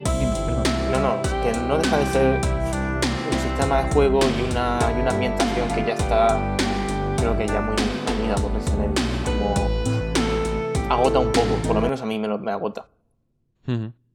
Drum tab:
CC |x-------|--------|--------|--------|
HH |xxxxxxxx|xxxxxxxx|xxxxxxxx|xxxxxxxx|
SD |--o---o-|--oo--o-|--o---o-|--oo--o-|
BD |o---o---|o---oo-o|o---o---|o---oo-o|

CC |--------|
HH |xxxxxxxx|
SD |--o---o-|
BD |o---o---|